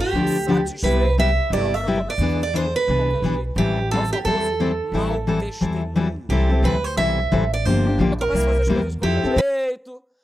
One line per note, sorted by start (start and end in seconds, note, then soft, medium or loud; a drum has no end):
0.00 0.65 G4 medium
0.13 0.68 D2 medium
0.13 0.35 D3 medium
0.13 0.36 F3 medium
0.13 0.36 B3 medium
0.13 0.36 D4 medium
0.13 0.36 G4 medium
0.48 0.59 D3 medium
0.48 0.60 F3 medium
0.48 0.60 B3 medium
0.48 0.60 D4 medium
0.48 0.60 G4 medium
0.83 1.37 C2 medium
0.83 1.04 C3 medium
0.83 1.04 G3 medium
0.83 1.05 B3 medium
0.83 1.05 E4 medium
0.83 1.05 G4 medium
0.83 1.15 B4 medium
1.18 1.28 C3 medium
1.18 1.29 G3 medium
1.18 1.29 B3 medium
1.18 1.29 E4 medium
1.18 1.29 G4 medium
1.18 1.53 E5 medium
1.50 2.05 G1 medium
1.50 1.73 C3 medium
1.50 1.73 G3 medium
1.50 1.73 B3 medium
1.50 1.73 E4 medium
1.50 1.73 G4 medium
1.50 1.74 D5 loud
1.74 2.08 E5 medium
1.87 1.97 C3 medium
1.87 1.98 G3 medium
1.87 1.97 B3 medium
1.87 1.98 E4 medium
1.87 1.98 G4 medium
2.10 2.40 D5 medium
2.18 2.73 E2 medium
2.18 2.41 E3 medium
2.18 2.41 B3 medium
2.18 2.41 D4 medium
2.22 2.42 G#4 medium
2.43 2.55 D5 medium
2.54 2.65 E3 medium
2.54 2.65 B3 medium
2.54 2.65 D4 medium
2.54 2.66 G#4 medium
2.54 2.74 C5 medium
2.76 3.40 B4 medium
2.88 3.17 C2 medium
2.88 3.09 E3 medium
2.88 3.09 B3 medium
2.88 3.09 D4 medium
2.88 3.10 G#4 medium
3.22 3.51 B1 medium
3.22 3.34 E3 medium
3.22 3.34 B3 medium
3.22 3.34 D4 medium
3.22 3.35 G#4 medium
3.56 4.11 A1 medium
3.56 3.78 E3 medium
3.56 3.78 G3 medium
3.56 3.78 C4 medium
3.56 3.78 E4 medium
3.56 3.91 G4 medium
3.56 3.78 A4 medium
3.91 4.02 E3 medium
3.91 4.03 G3 medium
3.91 4.03 C4 medium
3.91 4.03 E4 medium
3.91 4.10 A4 medium
3.91 4.03 A4 medium
4.13 4.18 G4 medium
4.25 4.79 E2 medium
4.25 4.47 E3 medium
4.25 4.46 G3 medium
4.25 4.47 C4 medium
4.25 4.47 E4 medium
4.25 5.92 A4 medium
4.25 4.47 A4 medium
4.60 4.70 E3 medium
4.60 4.70 G3 medium
4.60 4.71 C4 medium
4.60 4.71 E4 medium
4.60 4.71 A4 medium
4.92 5.47 A1 medium
4.92 5.14 E3 medium
4.92 5.14 G3 medium
4.92 5.15 C4 medium
4.92 5.15 E4 medium
4.92 5.15 A4 medium
5.27 5.38 E3 medium
5.27 5.38 G3 medium
5.27 5.38 C4 medium
5.27 5.39 E4 medium
5.27 5.39 A4 medium
5.61 6.16 E2 medium
5.61 5.82 E3 medium
5.61 5.82 G3 medium
5.61 5.82 C4 medium
5.61 5.83 E4 medium
5.61 5.83 A4 medium
5.96 6.07 E3 medium
5.96 6.07 G3 medium
5.96 6.07 C4 medium
5.96 6.07 E4 medium
5.96 6.07 A4 medium
6.29 6.62 C2 medium
6.29 6.50 C3 medium
6.29 6.50 E3 medium
6.29 6.50 G3 medium
6.29 6.50 C4 medium
6.29 6.50 E4 medium
6.29 6.65 G4 medium
6.29 6.48 A4 medium
6.49 6.63 G3 soft
6.49 6.62 C4 medium
6.49 6.63 E4 soft
6.49 6.63 A4 medium
6.62 6.96 D2 medium
6.62 6.74 C3 medium
6.62 6.75 E3 medium
6.62 6.75 G3 medium
6.62 6.75 C4 medium
6.62 6.75 E4 medium
6.62 6.75 A4 medium
6.62 6.84 B4 medium
6.84 6.97 C5 medium
6.97 7.30 B1 medium
6.97 7.18 C3 medium
6.97 7.18 E3 medium
6.97 7.19 G3 medium
6.97 7.19 C4 medium
6.97 7.19 E4 medium
6.97 7.19 A4 medium
6.97 7.53 E5 loud
7.31 7.65 A1 medium
7.31 7.43 C3 medium
7.31 7.43 E3 medium
7.31 7.43 G3 medium
7.31 7.43 C4 loud
7.31 7.43 E4 medium
7.31 7.44 A4 medium
7.54 7.65 D5 medium
7.65 7.97 G1 medium
7.65 7.86 D3 medium
7.65 7.86 F3 medium
7.65 7.86 A#3 medium
7.65 7.87 D4 medium
7.65 7.86 G4 medium
7.65 8.00 C5 medium
7.87 7.99 A#3 medium
7.87 8.00 D4 soft
7.87 8.00 G4 medium
7.98 8.32 A#1 medium
7.98 8.11 D3 medium
7.98 8.11 F3 medium
7.98 8.11 A#3 medium
7.98 8.12 D4 medium
7.98 8.12 G4 medium
8.21 8.85 A#4 medium
8.33 8.67 C2 medium
8.33 8.55 C3 medium
8.33 8.55 G3 medium
8.33 8.55 A#3 medium
8.33 8.55 E4 medium
8.33 8.55 G4 medium
8.67 9.01 E2 medium
8.67 8.80 C3 medium
8.67 8.80 G3 medium
8.67 8.80 A#3 medium
8.67 8.80 E4 medium
8.67 8.80 G4 medium
9.02 9.21 F2 medium
9.02 9.23 F3 medium
9.02 9.23 C4 medium
9.02 9.23 E4 medium
9.02 9.38 G4 medium
9.02 9.22 A4 medium
9.23 9.36 C4 soft
9.23 9.36 E4 medium
9.23 9.36 A4 medium
9.23 muted upright bass stroke soft
9.36 9.41 G2 medium
9.36 9.41 F3 medium
9.36 9.41 C4 medium
9.36 9.41 E4 loud
9.36 9.41 A4 medium